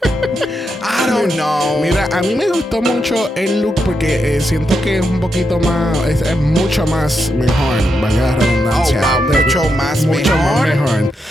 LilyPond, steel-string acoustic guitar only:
\new Staff \with { instrumentName = "Steel-string acoustic guitar" } { \time 6/8 \key c \major \tempo 4. = 65 <c e g c' e' c''>8 <g c' e' c''>8 <g c' e' c''>8 <c e g c' e' c''>8 <g c' e' c''>8 <g c' e' c''>8 | <c e g c' e' c''>8 <g c' e' c''>8 <g c' e' c''>8 <c e g c' e' c''>8 <g c' e' c''>8 <g c' e' c''>8 | <a, e a c' e' c''>8 <a c' e' c''>8 <a c' e' c''>8 <a, e a c' e' c''>8 <a c' e' c''>8 <a c' e' c''>8 | <a, e a c' e' c''>8 <a c' e' c''>8 <a c' e' c''>8 <a, e a c' e' c''>8 <a c' e' c''>8 <a c' e' c''>8 |
<c e g c' e' c''>8 <g c' e' c''>16 <g c' e' c''>8 <g c' e' c''>16 <c e g c' e' c''>8 <g c' e' c''>16 <g c' e' c''>8 <g c' e' c''>16 | <c e g c' e' c''>8 <g c' e' c''>16 <g c' e' c''>8 <g c' e' c''>16 <c e g c' e' c''>8 <g c' e' c''>16 <g c' e' c''>8 <g c' e' c''>16 | }